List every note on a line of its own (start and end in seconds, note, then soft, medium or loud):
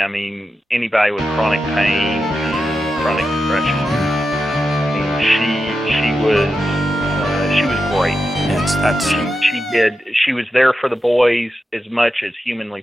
1.19 1.52 D#2 medium
1.19 1.63 D#3 medium
1.19 1.63 A#3 medium
1.19 1.64 D#4 medium
1.64 1.80 D#2 medium
1.64 1.85 D#3 medium
1.64 1.85 A#3 medium
1.64 1.86 D#4 medium
1.86 2.19 D#2 medium
1.86 2.30 D#3 medium
1.86 2.30 A#3 medium
1.86 2.31 D#4 medium
2.21 2.33 A4 soft
2.31 2.47 D#2 medium
2.31 2.52 D#3 medium
2.31 2.52 A#3 medium
2.31 2.53 D#4 medium
2.31 2.52 A#4 medium
2.53 2.86 D#2 medium
2.53 2.96 D#3 medium
2.53 2.97 A#3 medium
2.53 2.97 D#4 medium
2.53 2.98 C#5 medium
2.98 3.15 D#2 medium
2.98 3.19 D#3 medium
2.98 3.19 A#3 medium
2.98 3.19 D#4 medium
2.98 3.17 C5 medium
3.17 3.53 D#2 medium
3.17 3.63 D#3 medium
3.17 3.63 A#3 medium
3.17 3.64 D#4 medium
3.17 3.83 D#5 medium
3.65 3.82 C#2 medium
3.65 3.86 D#3 medium
3.65 3.87 A#3 medium
3.65 3.87 D#4 medium
3.84 4.20 D2 medium
3.84 4.31 D3 medium
3.84 4.33 A3 medium
3.84 4.33 D4 medium
3.84 5.17 D5 medium
4.32 4.49 D2 medium
4.32 4.53 D3 medium
4.32 4.55 A3 medium
4.32 4.55 D4 medium
4.54 4.87 D2 medium
4.54 4.98 D3 medium
4.54 4.99 A3 medium
4.54 5.00 D4 medium
4.99 5.16 D2 medium
4.99 5.21 D3 medium
4.99 5.22 A3 medium
4.99 5.22 D4 medium
5.22 5.55 A2 medium
5.22 5.66 D3 medium
5.22 5.68 A3 medium
5.22 5.68 D4 medium
5.67 5.84 A2 medium
5.67 5.89 D3 medium
5.67 5.90 A3 medium
5.67 5.90 D4 medium
5.90 6.23 D2 medium
5.90 6.33 D3 medium
5.90 6.34 A3 medium
5.90 6.35 D4 medium
6.33 6.50 F#1 medium
6.33 6.56 D3 medium
6.33 6.57 A3 medium
6.33 9.75 D4 medium
6.33 6.44 D5 medium
6.53 6.89 G1 medium
6.53 7.00 G2 medium
6.53 7.01 D3 medium
6.53 6.59 A4 medium
6.57 7.01 G3 medium
6.57 7.25 A#4 medium
7.01 7.18 G1 medium
7.01 7.23 G2 medium
7.01 7.24 D3 medium
7.01 7.24 G3 medium
7.24 7.57 G1 medium
7.24 7.68 G2 medium
7.24 7.68 D3 medium
7.24 7.69 G3 medium
7.24 7.70 D5 medium
7.68 7.85 G1 medium
7.68 7.91 G2 medium
7.68 7.91 D3 medium
7.68 7.91 G3 medium
7.68 7.93 F5 medium
7.91 8.24 G1 medium
7.91 8.35 G2 medium
7.91 8.35 D3 medium
7.91 8.36 G3 medium
7.91 8.34 G5 loud
8.35 8.52 G1 medium
8.35 8.58 G2 medium
8.35 8.58 D3 medium
8.35 8.58 G3 medium
8.35 8.45 G5 medium
8.58 8.91 G1 medium
8.58 9.02 G2 medium
8.58 9.03 D3 medium
8.58 9.03 G3 medium
8.58 9.06 F5 medium
9.03 9.20 D#2 medium
9.03 9.25 G2 medium
9.03 9.25 D3 medium
9.03 9.25 G3 medium
9.03 9.22 D#5 medium
9.25 9.70 F#5 medium
9.70 9.89 F5 medium